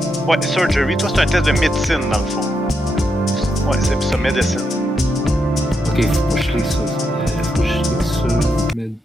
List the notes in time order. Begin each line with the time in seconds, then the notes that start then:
Already playing: C3 D3 F3 A3 D4 E4 F4 C5 E5
0.02 shaker
0.14 shaker
0.42 shaker
0.58 shaker
0.67 G2 G3 D4 F4, kick, shaker
0.71 G3 F4 A4 C5
0.99 shaker
1.15 G1, shaker
1.28 shaker
1.44 shaker
1.52 G3 D4 F4, kick
1.56 A4 C5, shaker
1.73 shaker
1.84 finger snap, kick, shaker
2.02 shaker
2.12 kick, shaker
2.30 shaker
2.42 shaker
2.69 D2, shaker
2.87 shaker
2.95 G2 G3 D4 F4, kick
2.99 A4 C5, shaker
3.28 shaker
3.43 G1, shaker
3.56 shaker
3.72 shaker
3.81 G3 D4 F4, kick, shaker
3.86 A4 C5
4.01 shaker
4.12 D2, finger snap, kick, shaker
4.29 shaker
4.41 F2, shaker
4.58 shaker
4.71 shaker
4.98 C3, kick, shaker
5.16 shaker
5.24 D2 D3 F3 D4 E4 E5, kick
5.28 A3 F4 C5, shaker
5.57 shaker
5.71 A1, high conga, low conga, shaker
5.85 shaker
6.02 shaker
6.10 D3 D4 E4, kick
6.14 F4 C5, shaker
6.29 high conga, shaker
6.41 finger snap, kick, shaker
6.58 high conga, shaker
6.69 kick, high conga, shaker
6.87 shaker
6.99 shaker
7.27 A1, low conga, shaker
7.44 shaker
7.53 D2 D3 D4 E4, kick, shaker
7.58 F4 C5
7.84 shaker
8.00 A1, high conga, low conga, shaker
8.13 shaker
8.29 shaker
8.39 D3 D4 E4, kick, shaker
8.43 F4 C5
8.58 high conga, shaker
8.70 finger snap, kick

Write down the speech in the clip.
Ouais, surgery. Toi, c'est un test de médecine, dans le fond. Ouais, c'est ça, médecine. Ok, faut pas que je clique sur. euh, faut que je clique sur. Mais